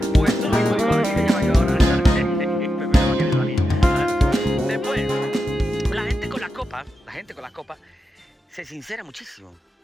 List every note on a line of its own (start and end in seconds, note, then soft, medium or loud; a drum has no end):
0.00 1.78 E3 medium
0.00 0.38 G3 medium
0.00 0.38 C#4 medium
0.00 1.78 C#4 medium
0.00 0.39 D#4 medium
0.00 0.39 E4 medium
0.00 1.78 G4 medium
0.00 0.40 A#4 medium
0.00 snare soft
0.00 closed hi-hat medium
0.15 0.24 D#3 loud
0.15 kick loud
0.15 closed hi-hat medium
0.27 snare loud
0.27 clap medium
0.38 0.62 G3 medium
0.38 0.62 C#4 medium
0.38 0.62 D#4 medium
0.38 0.62 E4 medium
0.38 0.62 A#4 medium
0.38 closed hi-hat medium
0.52 0.70 A#2 medium
0.52 0.80 G#3 loud
0.52 0.69 E4 loud
0.52 0.69 G4 loud
0.52 0.69 A#4 loud
0.52 closed hi-hat medium
0.64 0.99 G3 medium
0.64 0.99 C#4 medium
0.64 0.99 D#4 medium
0.64 0.99 E4 medium
0.64 0.99 A#4 medium
0.64 closed hi-hat medium
0.78 1.05 A#3 loud
0.78 muted fretless electric bass stroke soft
0.78 closed hi-hat medium
0.90 0.99 D#3 loud
0.90 closed hi-hat medium
1.03 1.37 G3 medium
1.03 1.56 G3 loud
1.03 1.37 C#4 medium
1.03 1.37 D#4 medium
1.03 1.38 E4 medium
1.03 1.37 A#4 medium
1.03 snare soft
1.03 closed hi-hat medium
1.16 1.25 E2 loud
1.16 closed hi-hat soft
1.29 snare loud
1.29 clap medium
1.41 1.51 D#2 medium
1.41 1.75 G3 medium
1.41 1.76 C#4 medium
1.41 1.76 D#4 medium
1.41 1.76 E4 medium
1.41 1.76 A#4 medium
1.41 closed hi-hat medium
1.54 1.63 B1 loud
1.54 3.32 F3 medium
1.54 kick medium
1.54 closed hi-hat medium
1.68 1.76 C2 loud
1.68 closed hi-hat medium
1.79 1.97 C#2 loud
1.79 3.66 D#3 medium
1.79 1.96 G#3 medium
1.79 3.66 C4 medium
1.79 1.97 C#4 loud
1.79 1.92 D#4 loud
1.79 1.97 D#4 medium
1.79 3.66 F4 medium
1.79 1.93 F4 loud
1.79 1.97 F4 loud
1.79 1.93 G#4 medium
1.79 1.97 C5 loud
1.79 kick loud
1.79 snare medium
1.79 crash medium
2.04 2.22 C#2 loud
2.04 2.22 G#3 loud
2.04 2.22 C#4 loud
2.04 2.18 D#4 loud
2.04 2.22 D#4 loud
2.04 2.22 F4 loud
2.04 2.18 F4 medium
2.04 2.18 G#4 loud
2.04 2.22 C5 medium
2.04 kick loud
2.04 snare loud
2.93 3.11 C#2 loud
2.93 3.11 G#3 loud
2.93 3.11 C#4 loud
2.93 3.07 D#4 loud
2.93 3.11 D#4 loud
2.93 3.07 F4 loud
2.93 3.12 F4 loud
2.93 3.07 G#4 loud
2.93 3.12 C5 loud
2.93 kick loud
2.93 snare loud
2.93 crash medium
3.20 high tom medium
3.32 mid tom loud
3.58 floor tom loud
3.70 floor tom loud
3.81 4.00 C#2 medium
3.81 5.84 D#3 medium
3.81 4.02 G#3 medium
3.81 4.16 G#3 medium
3.81 4.02 C4 loud
3.81 4.16 C#4 medium
3.81 4.16 D#4 medium
3.81 4.02 F4 loud
3.81 4.17 F4 medium
3.81 5.84 F4 medium
3.81 4.34 F4 loud
3.81 5.84 C5 medium
3.81 4.17 C5 medium
3.81 kick loud
3.81 closed hi-hat medium
3.96 closed hi-hat soft
4.08 closed hi-hat medium
4.20 4.30 C#3 loud
4.20 4.43 G#3 medium
4.20 4.43 C#4 medium
4.20 4.43 D#4 medium
4.20 4.57 D#4 medium
4.20 4.43 F4 medium
4.20 4.57 F4 medium
4.20 4.57 A#4 medium
4.20 4.43 C5 medium
4.20 kick medium
4.20 closed hi-hat medium
4.32 4.60 G#4 loud
4.32 snare loud
4.32 clap medium
4.45 4.59 C#2 loud
4.45 4.91 G#3 medium
4.45 4.91 C#4 medium
4.45 4.91 D#4 medium
4.45 4.92 F4 medium
4.45 4.92 C5 medium
4.45 closed hi-hat medium
4.58 4.76 C#3 loud
4.58 4.84 F#4 loud
4.58 open hi-hat medium
4.71 closed hi-hat medium
4.83 4.94 D#4 medium
4.83 4.94 F4 medium
4.83 7.37 G#4 loud
4.83 4.94 G#4 medium
4.83 closed hi-hat medium
4.95 5.05 C#2 loud
4.95 5.19 G#3 medium
4.95 5.19 C#4 medium
4.95 5.19 D#4 medium
4.95 5.19 F4 medium
4.95 5.19 C5 medium
4.95 closed hi-hat medium
5.09 5.27 C#3 loud
5.09 5.29 G#3 medium
5.09 5.30 C4 loud
5.09 5.29 F4 loud
5.09 closed hi-hat medium
5.21 5.44 G#3 medium
5.21 5.44 C#4 medium
5.21 5.44 D#4 medium
5.21 5.44 F4 medium
5.21 5.45 C5 medium
5.21 closed hi-hat soft
5.34 snare loud
5.34 clap medium
5.47 5.56 C#2 medium
5.47 5.81 G#3 medium
5.47 5.81 C#4 medium
5.47 5.82 D#4 medium
5.47 5.82 F4 medium
5.47 5.82 C5 medium
5.47 closed hi-hat medium
5.60 5.69 G#1 loud
5.60 kick medium
5.60 open hi-hat medium
5.72 5.85 A1 medium
5.72 snare soft
5.72 closed hi-hat medium
5.84 6.12 A#1 loud
5.84 7.86 D3 medium
5.84 7.36 F#3 medium
5.84 7.36 G#3 medium
5.84 6.19 G#3 medium
5.84 6.19 D4 medium
5.84 6.20 F4 medium
5.84 6.20 F#4 medium
5.84 6.20 A#4 medium
5.84 kick loud
5.84 closed hi-hat medium
5.98 closed hi-hat medium
6.10 kick loud
6.10 closed hi-hat medium
6.23 6.33 A#1 medium
6.23 6.46 G#3 medium
6.23 6.46 D4 medium
6.23 6.46 F4 medium
6.23 6.47 F#4 medium
6.23 6.47 A#4 loud
6.23 closed hi-hat medium
6.36 snare loud
6.36 clap medium
6.48 6.94 G#3 medium
6.48 6.94 D4 medium
6.48 6.95 F4 medium
6.48 6.94 F#4 medium
6.48 6.95 A#4 medium
6.48 closed hi-hat medium
6.62 6.79 G#1 medium
6.62 kick medium
6.62 open hi-hat medium
6.74 closed hi-hat medium
6.87 kick medium
6.87 snare medium
6.99 7.22 G#3 medium
6.99 7.23 D4 medium
6.99 7.23 F4 medium
6.99 7.23 F#4 medium
6.99 7.23 A#4 medium
7.12 7.30 A#1 loud
7.12 high tom medium
7.24 7.36 G#3 medium
7.24 7.36 D4 medium
7.24 7.38 F4 medium
7.24 7.38 F#4 medium
7.24 7.37 A#4 medium
7.24 high tom medium
7.36 7.50 A#1 medium
7.36 7.47 G#3 medium
7.36 7.88 G#3 medium
7.36 7.48 C4 medium
7.36 7.88 C4 medium
7.36 7.48 D4 medium
7.36 7.88 G4 medium
7.36 7.49 G4 medium
7.36 7.49 A#4 loud
7.36 clap medium
7.49 7.59 C2 medium
7.49 7.84 G#3 medium
7.49 7.84 C4 medium
7.49 7.84 D4 medium
7.49 7.84 G4 medium
7.49 7.84 A#4 medium
7.64 7.72 G#1 medium
7.64 floor tom medium
7.76 7.85 A1 medium
7.76 floor tom loud